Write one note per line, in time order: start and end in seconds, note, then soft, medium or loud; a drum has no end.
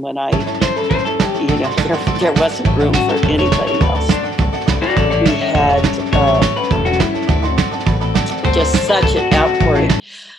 0.31 0.47 A2 medium
0.31 0.47 E3 medium
0.31 0.47 G3 medium
0.31 0.47 C#4 medium
0.31 0.46 E4 loud
0.31 0.45 A4 medium
0.31 0.41 C#5 loud
0.31 0.41 E5 medium
0.31 0.41 A5 loud
0.31 kick loud
0.31 snare soft
0.40 snare soft
0.46 0.60 G3 soft
0.46 0.61 C#4 medium
0.46 0.61 E4 medium
0.46 0.61 A4 medium
0.46 0.55 C#5 loud
0.46 0.55 E5 medium
0.46 0.56 A5 loud
0.46 snare soft
0.54 snare soft
0.61 0.76 G3 medium
0.61 0.76 C#4 medium
0.61 0.76 E4 medium
0.61 0.75 A4 medium
0.61 0.76 C5 medium
0.61 0.70 C#5 medium
0.61 0.70 E5 medium
0.61 0.70 A5 medium
0.61 kick medium
0.61 snare loud
0.61 hi-hat pedal medium
0.75 0.90 G3 soft
0.75 0.91 C#4 soft
0.75 0.91 E4 soft
0.75 0.91 A4 medium
0.75 0.89 A4 medium
0.75 0.85 C#5 medium
0.75 0.85 E5 medium
0.75 0.85 B5 medium
0.75 snare soft
0.84 snare soft
0.90 1.05 A2 medium
0.90 1.06 E3 medium
0.90 1.06 G3 medium
0.90 1.05 C#4 medium
0.90 1.05 E4 medium
0.90 1.04 A4 medium
0.90 1.04 C5 medium
0.90 0.99 C#5 medium
0.90 0.99 E5 medium
0.90 1.00 A5 medium
0.90 kick loud
0.90 snare soft
0.98 snare soft
1.04 1.19 G3 soft
1.04 1.19 C#4 soft
1.04 1.20 E4 soft
1.04 1.20 A4 medium
1.04 1.21 A4 medium
1.04 1.14 C#5 medium
1.04 1.14 E5 medium
1.04 1.14 A5 medium
1.04 snare soft
1.19 1.35 G3 medium
1.19 1.34 C#4 medium
1.19 1.33 E4 medium
1.19 1.34 G4 medium
1.19 1.33 A4 medium
1.19 1.28 C#5 medium
1.19 1.28 E5 medium
1.19 1.29 A5 medium
1.19 kick medium
1.19 snare loud
1.19 hi-hat pedal medium
1.33 1.48 G3 soft
1.33 1.48 C#4 soft
1.33 1.48 E4 soft
1.33 1.48 A4 medium
1.33 1.43 C#5 medium
1.33 1.43 E5 medium
1.33 1.43 A5 medium
1.33 snare soft
1.48 1.63 D3 medium
1.48 1.63 A3 medium
1.48 1.63 C4 loud
1.48 1.63 F#4 loud
1.48 1.62 A4 loud
1.48 1.57 D5 loud
1.48 1.57 F#5 loud
1.48 1.58 A5 loud
1.48 kick loud
1.48 snare soft
1.56 snare soft
1.63 1.76 C4 soft
1.63 1.77 F#4 medium
1.63 1.78 A4 medium
1.63 1.72 D5 loud
1.63 1.72 F#5 medium
1.63 1.73 C6 loud
1.63 snare soft
1.71 snare soft
1.77 1.92 A3 medium
1.77 1.92 C4 medium
1.77 1.92 F#4 medium
1.77 1.91 A4 medium
1.77 1.87 D5 medium
1.77 1.87 F#5 medium
1.77 1.87 A5 loud
1.77 kick medium
1.77 snare loud
1.77 hi-hat pedal medium
1.91 2.06 C4 soft
1.91 2.06 F#4 medium
1.91 2.06 A4 medium
1.91 2.01 D5 medium
1.91 2.01 F#5 medium
1.91 2.01 C6 medium
1.91 snare soft
2.00 snare soft
2.06 2.21 D3 medium
2.06 2.21 A3 medium
2.06 2.21 C4 medium
2.06 2.20 F#4 medium
2.06 2.19 A4 medium
2.06 2.15 D5 medium
2.06 2.16 F#5 medium
2.06 2.16 C6 loud
2.06 kick loud
2.06 snare soft
2.15 snare soft
2.20 2.34 C4 medium
2.20 2.35 F#4 medium
2.20 2.35 A4 medium
2.20 2.30 D5 medium
2.20 2.30 F#5 medium
2.20 2.30 A5 medium
2.20 snare soft
2.35 2.50 A3 medium
2.35 2.50 C4 medium
2.35 2.50 F#4 medium
2.35 2.48 A4 medium
2.35 2.45 D5 medium
2.35 2.45 F#5 medium
2.35 2.45 A5 loud
2.35 kick medium
2.35 snare loud
2.35 hi-hat pedal medium
2.50 2.65 C4 soft
2.50 2.65 F#4 medium
2.50 2.65 A4 medium
2.50 2.59 D5 medium
2.50 2.59 F#5 medium
2.50 2.59 A5 medium
2.50 snare soft
2.65 2.96 A1 medium
2.65 2.79 A2 medium
2.65 2.80 E3 medium
2.65 2.80 G3 medium
2.65 2.80 C#4 medium
2.65 2.79 G4 medium
2.65 2.78 A4 medium
2.65 2.73 C#5 loud
2.65 2.74 E5 medium
2.65 2.74 A5 loud
2.65 kick loud
2.65 snare soft
2.79 2.94 G3 soft
2.79 2.94 C#4 soft
2.79 2.94 G4 medium
2.79 2.94 A4 medium
2.79 2.88 C#5 loud
2.79 2.88 E5 loud
2.79 2.88 F#5 loud
2.79 snare soft
2.93 3.08 A2 medium
2.93 3.09 E3 medium
2.93 3.09 G3 medium
2.93 3.09 C#4 medium
2.93 3.09 F#4 medium
2.93 3.09 G4 medium
2.93 3.08 A4 medium
2.93 3.02 C#5 medium
2.93 3.03 E5 medium
2.93 3.03 A5 medium
2.93 kick medium
2.93 snare loud
2.93 hi-hat pedal medium
3.08 3.23 G3 soft
3.08 3.23 C#4 soft
3.08 3.24 G4 soft
3.08 3.24 A4 medium
3.08 3.17 C#5 medium
3.08 3.17 E5 medium
3.08 3.18 F#5 medium
3.08 muted upright bass stroke medium
3.08 snare soft
3.16 snare soft
3.23 3.53 E1 medium
3.23 3.38 G3 medium
3.23 3.38 C#4 medium
3.23 3.37 G4 medium
3.23 3.37 A4 medium
3.23 3.38 B4 medium
3.23 3.31 C#5 medium
3.23 3.32 E5 medium
3.23 3.32 A5 medium
3.23 kick loud
3.23 snare soft
3.37 3.52 G3 soft
3.37 3.52 C#4 soft
3.37 3.53 G4 medium
3.37 3.52 A4 medium
3.37 3.46 C#5 medium
3.37 3.66 C#5 medium
3.37 3.46 E5 medium
3.37 3.46 A5 medium
3.37 snare soft
3.45 snare soft
3.51 3.67 A2 medium
3.51 3.67 E3 medium
3.51 3.67 G3 medium
3.51 3.67 C#4 medium
3.51 3.66 G4 medium
3.51 3.66 A4 medium
3.51 3.60 C#5 medium
3.51 3.61 E5 medium
3.51 3.61 A5 medium
3.51 kick medium
3.51 snare loud
3.51 hi-hat pedal medium
3.66 3.81 G3 soft
3.66 3.82 C#4 soft
3.66 3.82 G4 medium
3.66 3.81 A4 medium
3.66 3.75 C#5 medium
3.66 3.82 C#5 medium
3.66 3.75 E5 medium
3.66 3.75 A5 medium
3.66 muted upright bass stroke medium
3.66 snare soft
3.73 snare soft
3.80 4.11 D2 medium
3.80 3.96 D3 medium
3.80 3.96 A3 medium
3.80 3.96 C4 medium
3.80 3.95 F#4 medium
3.80 3.94 A4 medium
3.80 3.97 B4 medium
3.80 3.89 D5 loud
3.80 3.90 F#5 medium
3.80 3.90 A5 loud
3.80 kick loud
3.80 snare soft
3.95 4.09 C4 soft
3.95 4.09 F#4 soft
3.95 4.09 A4 medium
3.95 4.10 A4 medium
3.95 4.04 D5 medium
3.95 4.04 F#5 medium
3.95 4.04 A5 loud
3.95 snare soft
4.08 4.24 D3 medium
4.08 4.24 A3 medium
4.08 4.25 C4 medium
4.08 4.24 D4 medium
4.08 4.24 F#4 medium
4.08 4.23 A4 medium
4.08 4.18 D5 medium
4.08 4.18 F#5 medium
4.08 4.18 C6 medium
4.08 kick medium
4.08 snare loud
4.08 hi-hat pedal medium
4.23 4.37 C4 soft
4.23 4.38 F#4 soft
4.23 4.39 A4 medium
4.23 4.32 D5 medium
4.23 4.33 F#5 medium
4.23 4.33 A5 medium
4.23 muted upright bass stroke medium
4.23 snare soft
4.32 snare soft
4.38 4.51 C2 medium
4.38 4.53 A3 medium
4.38 4.53 C4 medium
4.38 4.52 F#4 medium
4.38 4.51 A4 medium
4.38 4.47 D5 medium
4.38 4.48 F#5 medium
4.38 4.48 A5 medium
4.38 kick loud
4.38 snare soft
4.52 4.67 C4 medium
4.52 4.67 F#4 medium
4.52 4.67 A4 medium
4.52 4.62 D5 medium
4.52 4.62 F#5 medium
4.52 4.62 A5 loud
4.52 muted upright bass stroke medium
4.52 snare soft
4.61 snare soft
4.66 4.80 B1 medium
4.66 4.82 D3 medium
4.66 4.82 A3 medium
4.66 4.83 C4 medium
4.66 4.82 F#4 medium
4.66 4.81 A4 medium
4.66 4.76 D5 loud
4.66 4.76 F#5 medium
4.66 4.76 B5 loud
4.66 kick medium
4.66 snare loud
4.66 hi-hat pedal medium
4.81 4.97 C4 soft
4.81 4.97 F#4 medium
4.81 4.97 F#4 soft
4.81 4.97 A4 medium
4.81 4.90 D5 medium
4.81 4.96 D5 loud
4.81 4.91 F#5 medium
4.81 4.91 B5 medium
4.81 snare soft
4.90 snare soft
4.96 5.27 A1 medium
4.96 5.11 A2 medium
4.96 5.11 E3 medium
4.96 5.11 G3 medium
4.96 5.11 C#4 loud
4.96 5.10 G4 medium
4.96 5.09 A4 medium
4.96 5.10 A4 medium
4.96 5.05 C#5 loud
4.96 5.10 D5 medium
4.96 5.05 E5 medium
4.96 5.05 A5 loud
4.96 kick loud
4.96 snare soft
5.10 5.24 G3 soft
5.10 5.25 C#4 soft
5.10 5.25 G4 soft
5.10 5.26 A4 medium
5.10 5.20 C#5 loud
5.10 5.26 D5 medium
5.10 5.20 E5 medium
5.10 5.20 A5 loud
5.10 snare soft
5.25 5.40 A2 medium
5.25 5.40 E3 medium
5.25 5.40 G3 medium
5.25 5.39 C#4 medium
5.25 5.39 G4 medium
5.25 5.38 A4 medium
5.25 5.34 C#5 medium
5.25 5.40 C#5 medium
5.25 5.34 E5 medium
5.25 5.40 E5 medium
5.25 5.35 A5 medium
5.25 kick medium
5.25 snare loud
5.25 hi-hat pedal medium
5.39 5.52 G3 soft
5.39 5.53 C#4 soft
5.39 5.53 G4 soft
5.39 5.54 A4 medium
5.39 5.48 C#5 medium
5.39 5.53 C#5 medium
5.39 5.48 E5 medium
5.39 5.54 E5 loud
5.39 5.49 A5 medium
5.39 muted upright bass stroke medium
5.39 snare soft
5.48 snare soft
5.54 5.85 E1 medium
5.54 5.69 G3 medium
5.54 5.69 C#4 medium
5.54 5.68 G4 medium
5.54 5.67 A4 medium
5.54 5.63 C#5 medium
5.54 5.68 C#5 medium
5.54 5.63 E5 medium
5.54 5.70 E5 medium
5.54 5.63 A5 medium
5.54 kick loud
5.54 snare soft
5.68 5.83 G3 soft
5.68 5.83 C#4 soft
5.68 5.83 G4 medium
5.68 5.83 A4 medium
5.68 5.77 C#5 medium
5.68 5.98 C#5 medium
5.68 5.78 E5 medium
5.68 5.78 A5 medium
5.68 snare soft
5.77 snare soft
5.83 5.98 A2 medium
5.83 5.98 E3 medium
5.83 5.98 G3 medium
5.83 5.98 C#4 medium
5.83 5.98 G4 medium
5.83 5.97 A4 medium
5.83 5.92 C#5 medium
5.83 5.92 E5 medium
5.83 5.93 A5 loud
5.83 kick medium
5.83 snare loud
5.83 hi-hat pedal medium
5.97 6.12 G3 soft
5.97 6.12 C#4 soft
5.97 6.13 G4 soft
5.97 6.13 A4 medium
5.97 6.07 C#5 medium
5.97 6.07 E5 medium
5.97 6.07 A5 medium
5.97 muted upright bass stroke medium
5.97 snare soft
6.06 snare soft
6.12 6.43 A1 medium
6.12 6.27 A2 medium
6.12 6.27 E3 medium
6.12 6.28 G3 medium
6.12 6.27 C#4 medium
6.12 6.27 G4 medium
6.12 6.26 A4 medium
6.12 6.21 C#5 medium
6.12 6.55 C#5 loud
6.12 6.21 E5 medium
6.12 6.21 A5 loud
6.12 kick loud
6.12 snare soft
6.27 6.41 G3 soft
6.27 6.41 C#4 soft
6.27 6.41 G4 soft
6.27 6.41 A4 medium
6.27 6.36 C#5 medium
6.27 6.36 E5 medium
6.27 6.36 A5 loud
6.27 snare soft
6.34 snare soft
6.41 6.56 A2 medium
6.41 6.56 E3 medium
6.41 6.56 G3 medium
6.41 6.56 C#4 medium
6.41 6.56 G4 medium
6.41 6.55 A4 medium
6.41 6.50 C#5 medium
6.41 6.51 E5 medium
6.41 6.51 A5 medium
6.41 kick medium
6.41 snare loud
6.41 hi-hat pedal medium
6.56 6.69 G3 soft
6.56 6.70 C#4 soft
6.56 6.71 G4 soft
6.56 6.71 A4 soft
6.56 6.72 B4 medium
6.56 6.65 C#5 medium
6.56 6.65 E5 medium
6.56 6.65 F#5 medium
6.56 muted upright bass stroke medium
6.56 snare soft
6.63 snare soft
6.70 7.01 E1 medium
6.70 6.85 G3 medium
6.70 6.86 C#4 medium
6.70 6.85 G4 medium
6.70 6.85 A4 medium
6.70 6.84 A4 medium
6.70 6.79 C#5 medium
6.70 6.80 E5 medium
6.70 6.80 A5 medium
6.70 kick loud
6.70 snare soft
6.84 7.00 G3 soft
6.84 7.00 C#4 medium
6.84 7.00 F#4 medium
6.84 7.00 G4 soft
6.84 7.00 A4 medium
6.84 6.94 C#5 medium
6.84 6.94 E5 medium
6.84 6.94 A5 medium
6.84 snare soft
6.92 snare soft
6.99 7.14 A2 medium
6.99 7.15 E3 medium
6.99 7.15 G3 medium
6.99 7.15 C#4 medium
6.99 7.56 E4 loud
6.99 7.14 G4 medium
6.99 7.13 A4 medium
6.99 7.08 C#5 medium
6.99 7.08 E5 medium
6.99 7.08 B5 loud
6.99 kick medium
6.99 snare loud
6.99 hi-hat pedal medium
7.13 7.29 G3 soft
7.13 7.29 C#4 soft
7.13 7.29 G4 medium
7.13 7.29 A4 medium
7.13 7.22 C#5 medium
7.13 7.23 E5 medium
7.13 7.23 A5 medium
7.13 muted upright bass stroke medium
7.13 snare soft
7.22 snare soft
7.27 7.59 D2 medium
7.27 7.43 D3 medium
7.27 7.43 A3 medium
7.27 7.44 C4 medium
7.27 7.43 F#4 medium
7.27 7.42 A4 loud
7.27 7.37 D5 medium
7.27 7.37 F#5 medium
7.27 7.37 A5 loud
7.27 kick loud
7.27 snare soft
7.42 7.57 C4 soft
7.42 7.57 F#4 medium
7.42 7.58 A4 medium
7.42 7.51 D5 loud
7.42 7.51 F#5 medium
7.42 7.52 C6 loud
7.42 snare soft
7.57 7.72 D3 medium
7.57 7.72 A3 medium
7.57 7.73 C4 medium
7.57 7.73 F#4 medium
7.57 7.71 A4 loud
7.57 7.66 D5 medium
7.57 7.66 F#5 medium
7.57 7.66 C6 loud
7.57 kick medium
7.57 snare loud
7.57 hi-hat pedal medium
7.71 7.87 C4 soft
7.71 7.87 F#4 medium
7.71 7.87 A4 medium
7.71 7.80 D5 medium
7.71 7.81 F#5 medium
7.71 7.81 A5 loud
7.71 muted upright bass stroke medium
7.71 snare soft
7.79 snare soft
7.86 8.17 A1 medium
7.86 8.01 A3 medium
7.86 8.02 C4 medium
7.86 8.01 F#4 medium
7.86 8.00 A4 medium
7.86 7.95 D5 medium
7.86 7.95 F#5 medium
7.86 7.95 B5 medium
7.86 kick loud
7.86 snare soft
8.00 8.15 C4 medium
8.00 8.15 F#4 soft
8.00 8.15 A4 medium
8.00 8.09 D5 medium
8.00 8.10 F#5 medium
8.00 8.10 B5 loud
8.00 snare soft
8.14 8.30 D3 medium
8.14 8.30 A3 medium
8.14 8.30 C4 medium
8.14 8.30 F#4 medium
8.14 8.29 A4 medium
8.14 8.23 D5 loud
8.14 8.24 F#5 medium
8.14 8.24 A5 loud
8.14 kick medium
8.14 snare loud
8.14 hi-hat pedal medium
8.29 8.44 C4 medium
8.29 8.44 F#4 medium
8.29 8.45 A4 medium
8.29 8.38 D5 medium
8.29 8.38 F#5 medium
8.29 8.39 A5 loud
8.29 muted upright bass stroke medium
8.29 snare soft
8.38 snare soft
8.43 8.75 D2 medium
8.43 8.59 D3 medium
8.43 8.59 A3 medium
8.43 8.59 C4 medium
8.43 8.59 F#4 medium
8.43 8.58 A4 medium
8.43 8.87 C5 loud
8.43 8.53 D5 medium
8.43 8.53 F#5 medium
8.43 8.53 A5 loud
8.43 kick loud
8.43 snare soft
8.58 8.72 C4 soft
8.58 8.73 F#4 soft
8.58 8.73 A4 medium
8.58 8.67 D5 medium
8.58 8.67 F#5 medium
8.58 8.68 C6 loud
8.58 snare soft
8.72 8.88 D3 medium
8.72 8.88 A3 medium
8.72 8.88 C4 medium
8.72 8.88 F#4 medium
8.72 8.87 A4 medium
8.72 8.82 D5 medium
8.72 8.82 F#5 medium
8.72 8.82 A5 medium
8.72 kick medium
8.72 snare loud
8.72 hi-hat pedal medium
8.87 9.01 C4 soft
8.87 9.02 F#4 medium
8.87 9.03 A4 medium
8.87 9.03 B4 medium
8.87 8.96 D5 medium
8.87 8.97 F#5 medium
8.87 8.97 A5 medium
8.87 muted upright bass stroke medium
8.87 snare soft
8.96 snare soft
9.01 9.15 C2 medium
9.01 9.17 A3 medium
9.01 9.17 C4 medium
9.01 9.17 F#4 medium
9.01 9.17 A4 medium
9.01 9.16 A4 medium
9.01 9.11 D5 medium
9.01 9.11 F#5 medium
9.01 9.11 A5 medium
9.01 kick loud
9.01 snare soft
9.16 9.31 C4 soft
9.16 9.30 F#4 medium
9.16 9.31 F#4 medium
9.16 9.32 A4 medium
9.16 9.25 D5 medium
9.16 9.26 F#5 medium
9.16 9.26 A5 medium
9.16 snare soft
9.31 9.44 B1 medium
9.31 9.46 D3 medium
9.31 9.46 A3 medium
9.31 9.46 C4 medium
9.31 9.88 F#4 loud
9.31 9.46 F#4 medium
9.31 9.45 A4 medium
9.31 9.40 D5 medium
9.31 9.40 F#5 medium
9.31 9.40 A5 loud
9.31 kick medium
9.31 snare loud
9.31 hi-hat pedal medium
9.45 9.60 C4 soft
9.45 9.61 F#4 medium
9.45 9.60 A4 medium
9.45 9.54 D5 medium
9.45 9.54 F#5 medium
9.45 9.54 A5 medium
9.45 snare soft
9.54 snare soft
9.59 9.91 A1 medium
9.59 9.75 A2 medium
9.59 9.75 E3 medium
9.59 9.75 G3 medium
9.59 9.75 C#4 medium
9.59 9.75 E4 medium
9.59 9.74 A4 medium
9.59 9.69 C#5 medium
9.59 9.69 E5 medium
9.59 9.69 A5 loud
9.59 kick loud
9.59 snare soft
9.73 9.89 G3 soft
9.73 9.89 C#4 medium
9.73 9.90 E4 medium
9.73 9.90 A4 medium
9.73 9.83 C#5 loud
9.73 9.83 E5 medium
9.73 9.83 A5 loud
9.73 snare soft
9.88 10.00 A2 medium
9.88 10.00 E3 medium
9.88 10.00 G3 medium
9.88 10.00 C#4 medium
9.88 10.00 E4 loud
9.88 10.00 A4 medium
9.88 9.97 C#5 medium
9.88 9.98 E5 medium
9.88 9.98 A5 medium
9.88 kick medium
9.88 snare loud
9.88 hi-hat pedal medium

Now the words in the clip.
when I, you know, there there wasn't room for anybody else. We had um, just such an outpouring.